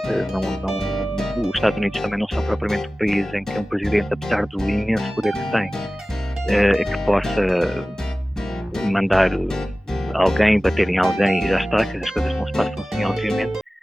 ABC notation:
X:1
M:4/4
L:1/16
Q:"Swing" 1/4=158
K:Gm
V:1 name="Steel-string acoustic guitar"
e2 e4 d6 e2 d2- | d6 z8 z2 | z16 | z4 a2 g6 e2 f2- |
f2 f4 e6 f2 e2- | e6 z8 z2 | z16 | z4 g2 f6 d2 c2- |
c6 d2 ^f2 A4 c2 |]
V:2 name="Steel-string acoustic guitar"
[C,G,B,EG]2 z2 [C,G,B,EG] z3 [C,G,B,EG]2 z2 [C,G,B,EG] z3 | [D,F,B,DG]2 z2 [D,F,B,DG] z3 [D,F,B,DG]2 z2 [D,F,B,DG] z3 | [D,F,B,DG]2 z2 [D,F,B,DG] z3 [D,F,B,DG]2 z2 [D,F,B,DG] z3 | [C,G,B,EG]2 z2 [C,G,B,EG] z3 [C,G,B,EG]2 z2 [C,G,B,EG] z3 |
[C,G,B,EG]2 z2 [C,G,B,EG] z3 [C,G,B,EG]2 z2 [C,G,B,EG] z3 | [C,G,B,EG]2 z2 [C,G,B,EG] z3 [C,G,B,EG]2 z2 [C,G,B,EG] z3 | [D,F,B,DG]2 z2 [D,F,B,DG] z3 [D,F,B,DG]2 z2 [D,F,B,DG] z3 | [E,G,B,DG]2 z2 [E,G,B,DG] z3 [E,G,B,DG]2 z2 [E,G,B,DG] z3 |
[D,A,C^FA]2 z2 [D,A,CFA] z3 [D,A,CFA]2 z2 [D,A,CFA] z3 |]
V:3 name="Upright bass" clef=bass
C,,8 G,,,8 | G,,,8 D,,8 | G,,,8 D,,8 | C,,8 G,,,8 |
C,,8 G,,,8 | C,,4 C,,4 B,,,4 A,,,4 | G,,,8 C,,4 D,,4 | E,,8 B,,,8 |
D,,8 A,,,8 |]